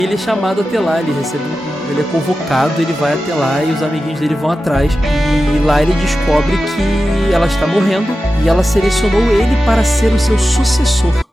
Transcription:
Already playing: felt piano E3 A3 C#4, string section F#3 A4, riser
0.06 felt piano F#3, string section B3 D4, synth arpeggio sound F#5
0.22 felt piano B3
0.36 felt piano F#3, synth arpeggio sound D5
0.50 felt piano D4
0.65 felt piano F#3, synth arpeggio sound B4
0.79 felt piano B3, synth arpeggio sound A4
0.94 felt piano F#3
1.09 felt piano D4, synth arpeggio sound F#4
1.24 felt piano F#3, synth arpeggio sound F#5
1.38 felt piano B3
1.52 felt piano F#3, synth arpeggio sound D5
1.67 felt piano D4
1.81 felt piano F#3, synth arpeggio sound B4
1.95 felt piano B3, synth arpeggio sound A4
2.10 felt piano F#3
2.24 felt piano D4, synth arpeggio sound F#4
2.39 felt piano E3, string section C#4 E4, synth arpeggio sound E5
2.54 felt piano A3
2.68 felt piano E3, synth arpeggio sound C#5
2.83 felt piano C#4
2.98 felt piano E3, synth arpeggio sound A4
3.12 felt piano A3, synth arpeggio sound F#4
3.27 felt piano E3
3.42 felt piano C#4, synth arpeggio sound E4
3.56 felt piano E3
3.70 felt piano A3
3.85 felt piano E3
4.01 felt piano C#4
4.15 felt piano E3
4.29 felt piano A3
4.44 felt piano E3
4.59 felt piano C#4
4.74 sub bass E1, felt piano E3, string section E4 B4 E5 G#5, synth arpeggio sound E5, impact
4.88 felt piano B3
5.02 felt piano E3, cello D4, synth arpeggio sound D5
5.17 felt piano D4
5.32 felt piano E3, synth arpeggio sound B4
5.46 felt piano B3, synth arpeggio sound G#4
5.61 felt piano E3
5.75 felt piano D4, synth arpeggio sound E4
5.89 felt piano E3, cello C#4, synth arpeggio sound E5
6.04 felt piano B3
6.19 felt piano E3, synth arpeggio sound D5
6.34 felt piano D4
6.49 felt piano E3, cello E4, synth arpeggio sound B4
6.64 felt piano B3, synth arpeggio sound G#4
6.78 sub bass F#1, felt piano E3, cello D4
6.93 felt piano D4, synth arpeggio sound E4
7.07 felt piano E3, cello C#4, string section F#4 C#5 E5 A5, synth arpeggio sound E5
7.22 felt piano A3
7.36 felt piano E3, synth arpeggio sound C#5
7.51 felt piano C#4
7.66 felt piano E3, synth arpeggio sound A4
7.80 felt piano A3, synth arpeggio sound F#4
7.95 felt piano E3, cello A3
8.09 felt piano C#4, synth arpeggio sound E4
8.24 sub bass A1, felt piano E3, synth arpeggio sound E5
8.39 felt piano A3
8.53 felt piano E3, synth arpeggio sound C#5
8.68 felt piano C#4
8.82 sub bass F#1, felt piano E3, cello F#4, synth arpeggio sound A4
8.96 felt piano A3, synth arpeggio sound F#4
9.11 felt piano E3, cello E4
9.25 felt piano C#4, synth arpeggio sound E4
9.39 sub bass B1, felt piano F#3, cello D4, string section B4 D5, synth arpeggio sound F#5
9.54 felt piano B3
9.69 felt piano F#3, synth arpeggio sound D5
9.83 felt piano D4
9.98 felt piano F#3, synth arpeggio sound B4
10.12 felt piano B3, synth arpeggio sound A4
10.27 felt piano F#3, cello B3
10.42 felt piano D4, synth arpeggio sound F#4
10.55 felt piano F#3, synth arpeggio sound F#5
10.70 felt piano B3
10.85 felt piano F#3, synth arpeggio sound D5
10.99 felt piano D4
11.14 felt piano F#3, cello E4, synth arpeggio sound B4

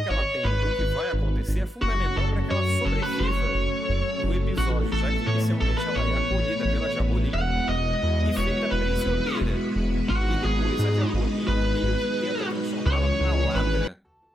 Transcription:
0.10 detuned saw bass G#1, lead electric guitar C#5
0.44 detuned saw bass G#1, lead electric guitar B4
0.78 detuned saw bass G#1
1.13 detuned saw bass G#1
1.48 detuned saw bass G#1
1.82 detuned saw bass F#1, string machine F#3 A3 C#4 A4 C#5, lead electric guitar F#4
2.16 detuned saw bass F#1, lead electric guitar A4
2.51 detuned saw bass F#2, lead electric guitar C#5
2.85 detuned saw bass F#1, lead electric guitar A4
3.02 lead electric guitar B4
3.19 detuned saw bass F#1, lead electric guitar C#5
3.54 detuned saw bass F#1
3.89 detuned saw bass F#1
4.23 detuned saw bass F#1
4.58 detuned saw bass A1, string machine E3 B3 B4, lead electric guitar F#4
4.92 detuned saw bass A1, lead electric guitar A4
5.26 detuned saw bass A2, lead electric guitar C#5
5.61 detuned saw bass A1, lead electric guitar A4
5.78 lead electric guitar B4
5.95 detuned saw bass A1, lead electric guitar C#5
6.30 detuned saw bass A1
6.64 detuned saw bass A1
6.99 detuned saw bass A1
7.33 detuned saw bass E1, string machine G#3 E4 F#4, lead electric guitar F#5
7.68 detuned saw bass E1, lead electric guitar D#5
8.03 detuned saw bass E2
8.37 detuned saw bass E1, lead electric guitar C#5
8.71 detuned saw bass E1, lead electric guitar B4
9.06 detuned saw bass E1
9.40 detuned saw bass E1
9.75 detuned saw bass E1
10.09 detuned saw bass G#1, string machine G#3 D#4, lead electric guitar F#4
10.44 detuned saw bass G#1, lead electric guitar G#4
10.79 detuned saw bass G#2
11.13 detuned saw bass G#1
11.48 detuned saw bass G#1, lead electric guitar B4
11.82 detuned saw bass G#1
12.85 detuned saw bass C#2, string machine E3 G#3 C#4 G#4 C#5, lead electric guitar C#5
13.20 detuned saw bass C#2
13.55 detuned saw bass G#1, lead electric guitar B4

